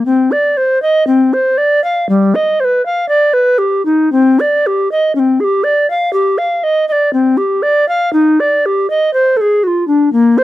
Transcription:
0, 0, Header, 1, 2, 480
1, 0, Start_track
1, 0, Key_signature, -3, "minor"
1, 0, Tempo, 1023891
1, 16, Time_signature, 4, 2, 24, 8
1, 2416, Tempo, 993377
1, 4966, End_track
2, 0, Start_track
2, 0, Title_t, "Recorder"
2, 0, Program_c, 0, 74
2, 26, Note_on_c, 0, 60, 65
2, 148, Note_on_c, 0, 74, 54
2, 155, Note_off_c, 0, 60, 0
2, 268, Note_on_c, 0, 72, 48
2, 276, Note_off_c, 0, 74, 0
2, 381, Note_off_c, 0, 72, 0
2, 386, Note_on_c, 0, 75, 51
2, 498, Note_off_c, 0, 75, 0
2, 502, Note_on_c, 0, 60, 51
2, 625, Note_on_c, 0, 72, 49
2, 632, Note_off_c, 0, 60, 0
2, 739, Note_on_c, 0, 74, 47
2, 746, Note_off_c, 0, 72, 0
2, 857, Note_off_c, 0, 74, 0
2, 863, Note_on_c, 0, 77, 54
2, 976, Note_off_c, 0, 77, 0
2, 981, Note_on_c, 0, 55, 64
2, 1101, Note_on_c, 0, 75, 53
2, 1108, Note_off_c, 0, 55, 0
2, 1220, Note_on_c, 0, 72, 45
2, 1227, Note_off_c, 0, 75, 0
2, 1240, Note_on_c, 0, 71, 49
2, 1245, Note_off_c, 0, 72, 0
2, 1335, Note_off_c, 0, 71, 0
2, 1339, Note_on_c, 0, 77, 53
2, 1444, Note_off_c, 0, 77, 0
2, 1447, Note_on_c, 0, 74, 61
2, 1564, Note_on_c, 0, 71, 53
2, 1571, Note_off_c, 0, 74, 0
2, 1680, Note_on_c, 0, 67, 48
2, 1687, Note_off_c, 0, 71, 0
2, 1804, Note_off_c, 0, 67, 0
2, 1807, Note_on_c, 0, 63, 49
2, 1930, Note_off_c, 0, 63, 0
2, 1933, Note_on_c, 0, 60, 67
2, 2061, Note_on_c, 0, 74, 56
2, 2068, Note_off_c, 0, 60, 0
2, 2187, Note_on_c, 0, 67, 53
2, 2194, Note_off_c, 0, 74, 0
2, 2303, Note_off_c, 0, 67, 0
2, 2305, Note_on_c, 0, 75, 54
2, 2413, Note_off_c, 0, 75, 0
2, 2416, Note_on_c, 0, 61, 50
2, 2435, Note_on_c, 0, 60, 54
2, 2440, Note_off_c, 0, 61, 0
2, 2536, Note_on_c, 0, 68, 49
2, 2543, Note_off_c, 0, 60, 0
2, 2555, Note_on_c, 0, 67, 53
2, 2560, Note_off_c, 0, 68, 0
2, 2650, Note_on_c, 0, 74, 57
2, 2657, Note_off_c, 0, 67, 0
2, 2772, Note_off_c, 0, 74, 0
2, 2778, Note_on_c, 0, 77, 62
2, 2886, Note_off_c, 0, 77, 0
2, 2889, Note_on_c, 0, 67, 60
2, 3009, Note_on_c, 0, 77, 56
2, 3016, Note_off_c, 0, 67, 0
2, 3132, Note_on_c, 0, 75, 59
2, 3140, Note_off_c, 0, 77, 0
2, 3249, Note_off_c, 0, 75, 0
2, 3252, Note_on_c, 0, 75, 55
2, 3270, Note_on_c, 0, 74, 60
2, 3275, Note_off_c, 0, 75, 0
2, 3369, Note_off_c, 0, 74, 0
2, 3372, Note_on_c, 0, 60, 56
2, 3489, Note_on_c, 0, 67, 52
2, 3496, Note_off_c, 0, 60, 0
2, 3610, Note_on_c, 0, 74, 58
2, 3618, Note_off_c, 0, 67, 0
2, 3733, Note_off_c, 0, 74, 0
2, 3736, Note_on_c, 0, 77, 62
2, 3851, Note_off_c, 0, 77, 0
2, 3854, Note_on_c, 0, 63, 71
2, 3985, Note_on_c, 0, 74, 61
2, 3992, Note_off_c, 0, 63, 0
2, 4109, Note_on_c, 0, 67, 57
2, 4117, Note_off_c, 0, 74, 0
2, 4224, Note_off_c, 0, 67, 0
2, 4227, Note_on_c, 0, 75, 59
2, 4337, Note_off_c, 0, 75, 0
2, 4340, Note_on_c, 0, 72, 65
2, 4453, Note_on_c, 0, 69, 53
2, 4460, Note_off_c, 0, 72, 0
2, 4473, Note_on_c, 0, 68, 58
2, 4478, Note_off_c, 0, 69, 0
2, 4581, Note_on_c, 0, 66, 53
2, 4589, Note_off_c, 0, 68, 0
2, 4600, Note_on_c, 0, 65, 58
2, 4605, Note_off_c, 0, 66, 0
2, 4696, Note_off_c, 0, 65, 0
2, 4698, Note_on_c, 0, 62, 54
2, 4815, Note_off_c, 0, 62, 0
2, 4819, Note_on_c, 0, 58, 74
2, 4941, Note_on_c, 0, 72, 61
2, 4948, Note_off_c, 0, 58, 0
2, 4966, Note_off_c, 0, 72, 0
2, 4966, End_track
0, 0, End_of_file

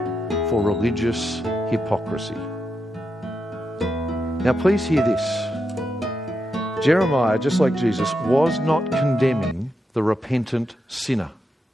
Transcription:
0, 0, Header, 1, 2, 480
1, 0, Start_track
1, 0, Key_signature, 3, "major"
1, 0, Tempo, 1100917
1, 636, Tempo, 1200000
1, 637, Time_signature, 2, 2, 24, 8
1, 1116, Tempo, 1158301
1, 1592, Key_signature, 4, "major"
1, 2076, Tempo, 1056338
1, 2556, Tempo, 991736
1, 3036, Tempo, 966184
1, 4273, End_track
2, 0, Start_track
2, 0, Title_t, "Nylon-string guitar"
2, 0, Program_c, 0, 24
2, 0, Note_on_c, 0, 45, 81
2, 0, Note_on_c, 0, 52, 58
2, 0, Note_on_c, 0, 57, 61
2, 0, Note_on_c, 0, 66, 103
2, 24, Note_on_c, 0, 61, 58
2, 130, Note_off_c, 0, 45, 0
2, 130, Note_off_c, 0, 66, 0
2, 132, Note_on_c, 0, 68, 105
2, 134, Note_off_c, 0, 61, 0
2, 134, Note_on_c, 0, 40, 71
2, 136, Note_on_c, 0, 64, 76
2, 140, Note_off_c, 0, 52, 0
2, 140, Note_off_c, 0, 57, 0
2, 254, Note_on_c, 0, 52, 49
2, 374, Note_on_c, 0, 47, 50
2, 507, Note_on_c, 0, 62, 49
2, 612, Note_off_c, 0, 68, 0
2, 614, Note_off_c, 0, 64, 0
2, 615, Note_off_c, 0, 40, 0
2, 629, Note_on_c, 0, 45, 57
2, 630, Note_on_c, 0, 69, 79
2, 632, Note_off_c, 0, 52, 0
2, 633, Note_off_c, 0, 47, 0
2, 637, Note_off_c, 0, 62, 0
2, 638, Note_on_c, 0, 64, 61
2, 753, Note_on_c, 0, 52, 44
2, 877, Note_on_c, 0, 57, 46
2, 994, Note_on_c, 0, 61, 47
2, 1228, Note_off_c, 0, 52, 0
2, 1233, Note_on_c, 0, 52, 39
2, 1338, Note_off_c, 0, 69, 0
2, 1342, Note_off_c, 0, 64, 0
2, 1345, Note_off_c, 0, 57, 0
2, 1350, Note_on_c, 0, 57, 46
2, 1468, Note_off_c, 0, 61, 0
2, 1473, Note_on_c, 0, 61, 47
2, 1572, Note_off_c, 0, 45, 0
2, 1588, Note_off_c, 0, 57, 0
2, 1590, Note_off_c, 0, 52, 0
2, 1590, Note_off_c, 0, 61, 0
2, 1591, Note_on_c, 0, 40, 77
2, 1593, Note_on_c, 0, 71, 105
2, 1707, Note_on_c, 0, 64, 61
2, 1836, Note_on_c, 0, 56, 70
2, 1957, Note_on_c, 0, 68, 65
2, 2061, Note_off_c, 0, 71, 0
2, 2062, Note_off_c, 0, 40, 0
2, 2072, Note_on_c, 0, 44, 83
2, 2073, Note_on_c, 0, 76, 106
2, 2076, Note_off_c, 0, 64, 0
2, 2077, Note_off_c, 0, 68, 0
2, 2079, Note_off_c, 0, 56, 0
2, 2203, Note_on_c, 0, 64, 59
2, 2326, Note_on_c, 0, 59, 64
2, 2438, Note_on_c, 0, 71, 67
2, 2536, Note_off_c, 0, 76, 0
2, 2539, Note_off_c, 0, 44, 0
2, 2548, Note_off_c, 0, 71, 0
2, 2550, Note_on_c, 0, 75, 112
2, 2553, Note_on_c, 0, 45, 76
2, 2557, Note_off_c, 0, 64, 0
2, 2558, Note_off_c, 0, 59, 0
2, 2674, Note_on_c, 0, 64, 58
2, 2786, Note_off_c, 0, 75, 0
2, 2798, Note_on_c, 0, 57, 66
2, 2801, Note_on_c, 0, 73, 97
2, 2911, Note_on_c, 0, 69, 64
2, 3020, Note_off_c, 0, 45, 0
2, 3027, Note_off_c, 0, 73, 0
2, 3029, Note_on_c, 0, 71, 96
2, 3033, Note_off_c, 0, 69, 0
2, 3033, Note_on_c, 0, 47, 79
2, 3034, Note_off_c, 0, 64, 0
2, 3036, Note_off_c, 0, 57, 0
2, 3158, Note_on_c, 0, 63, 59
2, 3275, Note_on_c, 0, 54, 60
2, 3393, Note_on_c, 0, 66, 65
2, 3498, Note_off_c, 0, 71, 0
2, 3505, Note_off_c, 0, 47, 0
2, 3514, Note_on_c, 0, 73, 116
2, 3516, Note_on_c, 0, 52, 83
2, 3517, Note_off_c, 0, 66, 0
2, 3519, Note_off_c, 0, 54, 0
2, 3521, Note_off_c, 0, 63, 0
2, 3640, Note_on_c, 0, 59, 61
2, 3746, Note_off_c, 0, 73, 0
2, 3749, Note_on_c, 0, 75, 93
2, 3753, Note_on_c, 0, 56, 61
2, 3863, Note_on_c, 0, 68, 64
2, 3974, Note_off_c, 0, 52, 0
2, 3976, Note_on_c, 0, 49, 82
2, 3977, Note_off_c, 0, 75, 0
2, 3979, Note_on_c, 0, 76, 101
2, 3991, Note_off_c, 0, 68, 0
2, 3995, Note_off_c, 0, 56, 0
2, 3998, Note_off_c, 0, 59, 0
2, 4108, Note_on_c, 0, 61, 60
2, 4217, Note_off_c, 0, 76, 0
2, 4230, Note_on_c, 0, 75, 97
2, 4235, Note_on_c, 0, 56, 63
2, 4273, Note_off_c, 0, 49, 0
2, 4273, Note_off_c, 0, 56, 0
2, 4273, Note_off_c, 0, 61, 0
2, 4273, Note_off_c, 0, 75, 0
2, 4273, End_track
0, 0, End_of_file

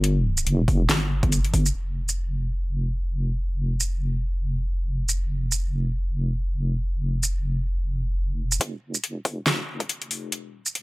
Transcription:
0, 0, Header, 1, 3, 480
1, 0, Start_track
1, 0, Tempo, 428571
1, 41, Time_signature, 4, 2, 24, 8
1, 12120, End_track
2, 0, Start_track
2, 0, Title_t, "Wobble bass"
2, 0, Program_c, 0, 39
2, 0, Note_on_c, 0, 31, 97
2, 506, Note_off_c, 0, 31, 0
2, 521, Note_on_c, 0, 29, 101
2, 985, Note_off_c, 0, 29, 0
2, 1002, Note_on_c, 0, 31, 99
2, 1946, Note_off_c, 0, 31, 0
2, 1961, Note_on_c, 0, 29, 85
2, 9621, Note_off_c, 0, 29, 0
2, 9642, Note_on_c, 0, 29, 94
2, 11065, Note_off_c, 0, 29, 0
2, 11082, Note_on_c, 0, 29, 95
2, 11743, Note_off_c, 0, 29, 0
2, 11743, Note_on_c, 0, 28, 95
2, 12025, Note_off_c, 0, 28, 0
2, 12042, Note_on_c, 0, 27, 93
2, 12120, Note_off_c, 0, 27, 0
2, 12120, End_track
3, 0, Start_track
3, 0, Title_t, "Drums"
3, 43, Note_on_c, 9, 42, 82
3, 155, Note_off_c, 9, 42, 0
3, 419, Note_on_c, 9, 82, 53
3, 522, Note_on_c, 9, 42, 81
3, 531, Note_off_c, 9, 82, 0
3, 634, Note_off_c, 9, 42, 0
3, 762, Note_on_c, 9, 36, 102
3, 763, Note_on_c, 9, 46, 60
3, 874, Note_off_c, 9, 36, 0
3, 875, Note_off_c, 9, 46, 0
3, 1002, Note_on_c, 9, 38, 117
3, 1002, Note_on_c, 9, 42, 83
3, 1114, Note_off_c, 9, 38, 0
3, 1114, Note_off_c, 9, 42, 0
3, 1378, Note_on_c, 9, 36, 100
3, 1378, Note_on_c, 9, 42, 57
3, 1482, Note_off_c, 9, 42, 0
3, 1482, Note_on_c, 9, 42, 80
3, 1482, Note_on_c, 9, 82, 57
3, 1490, Note_off_c, 9, 36, 0
3, 1594, Note_off_c, 9, 42, 0
3, 1594, Note_off_c, 9, 82, 0
3, 1618, Note_on_c, 9, 42, 57
3, 1721, Note_on_c, 9, 36, 56
3, 1721, Note_on_c, 9, 46, 97
3, 1730, Note_off_c, 9, 42, 0
3, 1833, Note_off_c, 9, 36, 0
3, 1833, Note_off_c, 9, 46, 0
3, 1857, Note_on_c, 9, 82, 58
3, 1969, Note_off_c, 9, 82, 0
3, 2337, Note_on_c, 9, 82, 50
3, 2449, Note_off_c, 9, 82, 0
3, 4259, Note_on_c, 9, 82, 49
3, 4371, Note_off_c, 9, 82, 0
3, 5698, Note_on_c, 9, 82, 57
3, 5810, Note_off_c, 9, 82, 0
3, 6178, Note_on_c, 9, 82, 52
3, 6290, Note_off_c, 9, 82, 0
3, 8098, Note_on_c, 9, 82, 54
3, 8210, Note_off_c, 9, 82, 0
3, 9538, Note_on_c, 9, 82, 62
3, 9641, Note_on_c, 9, 36, 108
3, 9641, Note_on_c, 9, 42, 78
3, 9650, Note_off_c, 9, 82, 0
3, 9753, Note_off_c, 9, 36, 0
3, 9753, Note_off_c, 9, 42, 0
3, 10018, Note_on_c, 9, 82, 49
3, 10121, Note_on_c, 9, 42, 77
3, 10130, Note_off_c, 9, 82, 0
3, 10233, Note_off_c, 9, 42, 0
3, 10361, Note_on_c, 9, 36, 105
3, 10361, Note_on_c, 9, 46, 56
3, 10473, Note_off_c, 9, 36, 0
3, 10473, Note_off_c, 9, 46, 0
3, 10601, Note_on_c, 9, 38, 118
3, 10601, Note_on_c, 9, 42, 85
3, 10713, Note_off_c, 9, 38, 0
3, 10713, Note_off_c, 9, 42, 0
3, 10978, Note_on_c, 9, 36, 62
3, 10979, Note_on_c, 9, 42, 54
3, 11081, Note_off_c, 9, 42, 0
3, 11081, Note_on_c, 9, 42, 79
3, 11090, Note_off_c, 9, 36, 0
3, 11193, Note_off_c, 9, 42, 0
3, 11218, Note_on_c, 9, 42, 50
3, 11321, Note_on_c, 9, 46, 87
3, 11330, Note_off_c, 9, 42, 0
3, 11433, Note_off_c, 9, 46, 0
3, 11561, Note_on_c, 9, 42, 78
3, 11673, Note_off_c, 9, 42, 0
3, 11938, Note_on_c, 9, 82, 53
3, 12043, Note_on_c, 9, 42, 72
3, 12050, Note_off_c, 9, 82, 0
3, 12120, Note_off_c, 9, 42, 0
3, 12120, End_track
0, 0, End_of_file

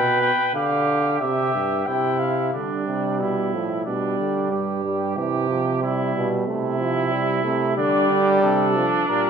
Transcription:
0, 0, Header, 1, 5, 480
1, 0, Start_track
1, 0, Tempo, 655738
1, 1853, Time_signature, 4, 2, 24, 8
1, 6804, End_track
2, 0, Start_track
2, 0, Title_t, "Cornet"
2, 0, Program_c, 0, 56
2, 0, Note_on_c, 0, 79, 81
2, 154, Note_off_c, 0, 79, 0
2, 160, Note_on_c, 0, 79, 85
2, 395, Note_off_c, 0, 79, 0
2, 399, Note_on_c, 0, 77, 79
2, 869, Note_off_c, 0, 77, 0
2, 873, Note_on_c, 0, 76, 81
2, 1363, Note_on_c, 0, 79, 77
2, 1374, Note_off_c, 0, 76, 0
2, 1606, Note_on_c, 0, 77, 66
2, 1617, Note_off_c, 0, 79, 0
2, 1851, Note_off_c, 0, 77, 0
2, 5690, Note_on_c, 0, 74, 86
2, 6136, Note_off_c, 0, 74, 0
2, 6171, Note_on_c, 0, 69, 83
2, 6635, Note_off_c, 0, 69, 0
2, 6648, Note_on_c, 0, 70, 87
2, 6804, Note_off_c, 0, 70, 0
2, 6804, End_track
3, 0, Start_track
3, 0, Title_t, "Trumpet"
3, 0, Program_c, 1, 56
3, 0, Note_on_c, 1, 71, 91
3, 393, Note_off_c, 1, 71, 0
3, 408, Note_on_c, 1, 67, 87
3, 877, Note_off_c, 1, 67, 0
3, 889, Note_on_c, 1, 67, 80
3, 1362, Note_off_c, 1, 67, 0
3, 1379, Note_on_c, 1, 64, 71
3, 1847, Note_off_c, 1, 64, 0
3, 1851, Note_on_c, 1, 62, 66
3, 2343, Note_on_c, 1, 64, 65
3, 2354, Note_off_c, 1, 62, 0
3, 2814, Note_off_c, 1, 64, 0
3, 2818, Note_on_c, 1, 62, 69
3, 3289, Note_off_c, 1, 62, 0
3, 3301, Note_on_c, 1, 67, 62
3, 3770, Note_off_c, 1, 67, 0
3, 3787, Note_on_c, 1, 67, 78
3, 4253, Note_off_c, 1, 67, 0
3, 4268, Note_on_c, 1, 64, 75
3, 4617, Note_off_c, 1, 64, 0
3, 4742, Note_on_c, 1, 64, 81
3, 5672, Note_off_c, 1, 64, 0
3, 5691, Note_on_c, 1, 62, 90
3, 6156, Note_off_c, 1, 62, 0
3, 6164, Note_on_c, 1, 62, 92
3, 6804, Note_off_c, 1, 62, 0
3, 6804, End_track
4, 0, Start_track
4, 0, Title_t, "Trombone"
4, 0, Program_c, 2, 57
4, 1862, Note_on_c, 2, 55, 78
4, 2591, Note_on_c, 2, 53, 68
4, 2602, Note_off_c, 2, 55, 0
4, 2826, Note_off_c, 2, 53, 0
4, 2831, Note_on_c, 2, 55, 79
4, 3530, Note_off_c, 2, 55, 0
4, 3547, Note_on_c, 2, 55, 78
4, 3778, Note_off_c, 2, 55, 0
4, 3782, Note_on_c, 2, 52, 72
4, 4016, Note_off_c, 2, 52, 0
4, 4020, Note_on_c, 2, 53, 77
4, 4254, Note_off_c, 2, 53, 0
4, 4259, Note_on_c, 2, 55, 73
4, 4735, Note_on_c, 2, 57, 78
4, 4746, Note_off_c, 2, 55, 0
4, 4970, Note_off_c, 2, 57, 0
4, 4974, Note_on_c, 2, 53, 76
4, 5205, Note_on_c, 2, 55, 70
4, 5216, Note_off_c, 2, 53, 0
4, 5439, Note_off_c, 2, 55, 0
4, 5443, Note_on_c, 2, 57, 79
4, 5680, Note_off_c, 2, 57, 0
4, 5685, Note_on_c, 2, 55, 107
4, 6413, Note_on_c, 2, 53, 83
4, 6424, Note_off_c, 2, 55, 0
4, 6645, Note_off_c, 2, 53, 0
4, 6649, Note_on_c, 2, 55, 97
4, 6804, Note_off_c, 2, 55, 0
4, 6804, End_track
5, 0, Start_track
5, 0, Title_t, "Euphonium"
5, 0, Program_c, 3, 58
5, 0, Note_on_c, 3, 47, 95
5, 227, Note_off_c, 3, 47, 0
5, 400, Note_on_c, 3, 50, 98
5, 854, Note_off_c, 3, 50, 0
5, 886, Note_on_c, 3, 48, 84
5, 1123, Note_off_c, 3, 48, 0
5, 1128, Note_on_c, 3, 43, 75
5, 1365, Note_off_c, 3, 43, 0
5, 1370, Note_on_c, 3, 48, 90
5, 1844, Note_off_c, 3, 48, 0
5, 1854, Note_on_c, 3, 50, 65
5, 2079, Note_off_c, 3, 50, 0
5, 2096, Note_on_c, 3, 48, 66
5, 2336, Note_on_c, 3, 47, 59
5, 2347, Note_off_c, 3, 48, 0
5, 2576, Note_off_c, 3, 47, 0
5, 2581, Note_on_c, 3, 45, 63
5, 2816, Note_off_c, 3, 45, 0
5, 2825, Note_on_c, 3, 47, 63
5, 3058, Note_off_c, 3, 47, 0
5, 3061, Note_on_c, 3, 50, 60
5, 3302, Note_on_c, 3, 43, 70
5, 3313, Note_off_c, 3, 50, 0
5, 3780, Note_on_c, 3, 48, 84
5, 3791, Note_off_c, 3, 43, 0
5, 4498, Note_off_c, 3, 48, 0
5, 4505, Note_on_c, 3, 47, 84
5, 4733, Note_off_c, 3, 47, 0
5, 4737, Note_on_c, 3, 48, 89
5, 5437, Note_off_c, 3, 48, 0
5, 5452, Note_on_c, 3, 48, 88
5, 5684, Note_off_c, 3, 48, 0
5, 5690, Note_on_c, 3, 50, 80
5, 5920, Note_off_c, 3, 50, 0
5, 5925, Note_on_c, 3, 50, 77
5, 6159, Note_off_c, 3, 50, 0
5, 6166, Note_on_c, 3, 48, 82
5, 6469, Note_off_c, 3, 48, 0
5, 6643, Note_on_c, 3, 46, 69
5, 6804, Note_off_c, 3, 46, 0
5, 6804, End_track
0, 0, End_of_file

